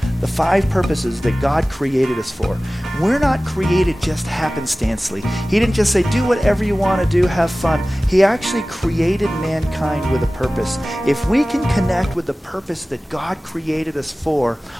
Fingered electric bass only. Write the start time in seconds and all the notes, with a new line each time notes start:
0.03 A#1
0.64 G#1
0.83 A#1
1.25 C2
2.43 A#1
3.23 D#2
3.64 D#2
4.03 A#1
5.25 A#1
5.63 C2
6.05 G#1
6.44 A#1
7.04 G#1
7.24 A#1
7.65 C2
8.83 A#1
9.63 D#2
10.04 D#2
10.44 A#1
11.64 A#1
12.03 C2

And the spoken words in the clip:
The five purposes that God created us for. We're not created just happenstancely. He didn't just say, do whatever you want to do, have fun. He actually created mankind with a purpose. If we can connect with the purpose that God created us for,